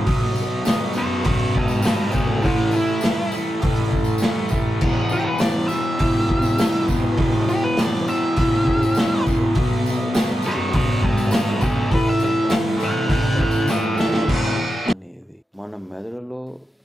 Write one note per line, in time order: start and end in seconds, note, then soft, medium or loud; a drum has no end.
0.04 0.63 B2 loud
0.04 0.64 F#3 loud
0.04 0.66 B3 loud
0.04 kick loud
0.04 open hi-hat medium
0.36 tambourine medium
0.64 0.92 B2 medium
0.64 0.93 F#3 medium
0.64 0.94 B3 loud
0.64 snare loud
0.64 open hi-hat medium
0.64 tambourine medium
0.80 tambourine soft
0.93 1.23 B2 medium
0.93 1.23 F#3 medium
0.93 1.24 B3 medium
0.93 tambourine medium
0.98 1.25 B4 loud
0.98 1.26 D5 medium
1.23 1.81 B2 loud
1.23 1.81 F#3 loud
1.23 1.83 B3 loud
1.23 1.53 B4 medium
1.23 kick loud
1.23 open hi-hat medium
1.23 tambourine soft
1.27 1.55 D5 medium
1.56 1.84 G4 medium
1.56 1.86 B4 medium
1.56 kick medium
1.68 tambourine medium
1.82 2.11 B2 medium
1.82 2.13 F#3 medium
1.82 2.13 B3 medium
1.82 snare loud
1.82 open hi-hat medium
1.82 tambourine loud
1.86 2.13 G4 medium
1.86 2.13 B4 loud
2.11 2.41 B2 medium
2.11 2.42 F#3 medium
2.11 2.42 B3 loud
2.11 2.42 F#4 medium
2.11 2.43 A4 loud
2.11 kick medium
2.11 tambourine medium
2.42 3.01 A2 loud
2.42 3.01 E3 loud
2.42 3.02 A3 loud
2.42 2.72 C#4 medium
2.42 2.74 A4 medium
2.42 kick loud
2.42 open hi-hat medium
2.42 tambourine soft
2.58 tambourine soft
2.71 tambourine medium
2.76 3.33 E4 medium
2.87 tambourine soft
3.01 3.32 A2 medium
3.01 3.34 E3 medium
3.01 3.33 A3 loud
3.01 snare loud
3.01 open hi-hat medium
3.01 tambourine medium
3.16 tambourine soft
3.32 3.59 A2 medium
3.32 3.61 E3 medium
3.32 3.62 A3 medium
3.32 tambourine medium
3.46 tambourine soft
3.60 4.21 A2 loud
3.60 4.22 E3 loud
3.60 4.23 A3 loud
3.60 kick loud
3.60 open hi-hat medium
3.60 tambourine soft
3.75 tambourine soft
3.90 kick medium
3.90 tambourine soft
4.04 tambourine medium
4.18 4.49 A2 medium
4.18 open hi-hat medium
4.18 tambourine loud
4.22 4.51 E3 medium
4.22 4.51 A3 medium
4.22 snare loud
4.34 tambourine soft
4.49 4.79 A2 medium
4.49 4.81 E3 medium
4.49 4.80 A3 loud
4.49 kick medium
4.49 tambourine medium
4.80 5.39 E2 medium
4.80 5.40 B2 medium
4.80 5.40 E3 loud
4.80 kick loud
4.80 crash loud
5.09 5.26 G4 medium
5.09 tambourine medium
5.25 5.40 B4 medium
5.38 5.68 E2 medium
5.38 5.69 B2 medium
5.38 5.71 E3 medium
5.38 5.67 D5 medium
5.38 snare loud
5.38 open hi-hat medium
5.38 tambourine loud
5.52 tambourine soft
5.68 5.97 E2 medium
5.68 5.98 B2 medium
5.68 5.98 E3 loud
5.68 6.84 E5 medium
5.68 tambourine medium
5.97 6.57 E2 loud
5.97 6.59 B2 loud
5.97 6.60 E3 loud
5.97 kick loud
5.97 open hi-hat medium
5.97 tambourine soft
6.30 kick medium
6.42 tambourine medium
6.58 6.86 E2 medium
6.58 6.88 B2 medium
6.58 6.89 E3 medium
6.58 snare loud
6.58 open hi-hat medium
6.58 tambourine loud
6.88 7.17 E2 medium
6.88 7.18 B2 medium
6.88 7.19 E3 medium
6.88 kick medium
6.88 tambourine medium
7.17 7.77 E2 medium
7.17 7.77 B2 medium
7.17 7.78 E3 loud
7.17 kick loud
7.17 open hi-hat medium
7.49 7.63 G4 loud
7.49 tambourine medium
7.64 7.80 B4 medium
7.77 8.06 E2 medium
7.77 8.08 B2 medium
7.77 8.08 E3 medium
7.77 8.08 D5 medium
7.77 snare loud
7.77 open hi-hat medium
7.77 tambourine medium
7.95 tambourine soft
8.07 8.35 E2 medium
8.07 8.35 B2 medium
8.07 8.37 E3 medium
8.07 9.23 E5 medium
8.07 tambourine medium
8.36 8.96 E2 loud
8.36 8.97 B2 loud
8.36 8.99 E3 loud
8.36 kick loud
8.36 open hi-hat medium
8.36 tambourine soft
8.67 kick medium
8.83 tambourine medium
8.95 9.24 E2 medium
8.95 9.26 B2 medium
8.95 snare loud
8.95 open hi-hat medium
8.95 tambourine loud
9.00 9.27 E3 medium
9.25 9.53 E2 medium
9.25 9.53 B2 medium
9.25 9.55 E3 loud
9.25 kick medium
9.25 tambourine medium
9.54 10.13 B2 medium
9.54 10.14 F#3 loud
9.54 10.15 B3 loud
9.54 kick loud
9.54 open hi-hat medium
9.86 tambourine medium
10.14 10.43 B2 medium
10.14 10.44 F#3 medium
10.14 10.45 B3 medium
10.14 snare loud
10.14 open hi-hat medium
10.14 tambourine loud
10.29 tambourine soft
10.42 10.71 B2 medium
10.42 10.73 F#3 medium
10.42 10.74 B3 medium
10.42 10.74 B4 medium
10.42 tambourine medium
10.48 10.74 D5 loud
10.72 11.31 B2 loud
10.72 11.32 F#3 loud
10.72 11.33 B3 loud
10.72 11.02 B4 medium
10.72 kick loud
10.72 open hi-hat medium
10.72 tambourine soft
10.77 11.04 D5 loud
11.03 11.30 G4 medium
11.03 11.32 B4 medium
11.03 kick medium
11.18 tambourine medium
11.31 11.59 B2 medium
11.31 11.60 F#3 medium
11.31 11.61 B3 medium
11.31 snare loud
11.31 open hi-hat medium
11.31 tambourine medium
11.35 11.61 G4 medium
11.35 11.63 B4 loud
11.60 11.89 B2 medium
11.60 11.89 F#3 loud
11.60 11.89 B3 medium
11.60 11.89 F#4 medium
11.60 11.91 A4 loud
11.60 kick medium
11.60 tambourine medium
11.91 12.47 A2 medium
11.91 12.49 E3 loud
11.91 12.50 A3 loud
11.91 12.07 B4 medium
11.91 kick loud
11.91 open hi-hat medium
12.06 12.22 E5 loud
12.06 tambourine soft
12.20 tambourine medium
12.24 12.51 E5 loud
12.49 12.76 A2 medium
12.49 12.77 E3 medium
12.49 12.78 A3 medium
12.49 snare loud
12.49 open hi-hat medium
12.49 tambourine loud
12.77 13.05 A2 medium
12.77 13.06 E3 medium
12.77 13.07 A3 medium
12.77 tambourine medium
12.83 13.11 E5 medium
12.83 13.10 G5 medium
13.06 13.66 A2 loud
13.06 13.67 E3 loud
13.06 13.68 A3 loud
13.06 kick loud
13.06 open hi-hat medium
13.06 tambourine soft
13.12 13.39 E5 medium
13.12 13.39 G5 loud
13.37 kick medium
13.37 tambourine soft
13.41 13.67 E5 medium
13.41 13.69 G5 medium
13.51 tambourine medium
13.67 13.93 A2 medium
13.67 13.95 E3 medium
13.67 13.96 A3 loud
13.67 13.96 C#5 medium
13.67 13.98 E5 loud
13.67 snare medium
13.67 tambourine medium
13.82 tambourine soft
13.94 14.24 A2 medium
13.94 14.24 E3 medium
13.94 14.25 A3 medium
13.94 tambourine medium
13.99 14.28 E5 loud
13.99 snare loud
14.14 snare medium
14.26 14.54 E2 medium
14.26 14.54 B2 medium
14.26 14.56 E3 loud
14.26 kick loud
14.26 crash loud
14.26 crash medium
14.56 14.80 E2 medium
14.56 14.80 B2 medium
14.86 14.93 B2 loud
14.86 14.93 F#3 medium
14.86 14.93 B3 loud
14.86 snare loud
14.86 crash medium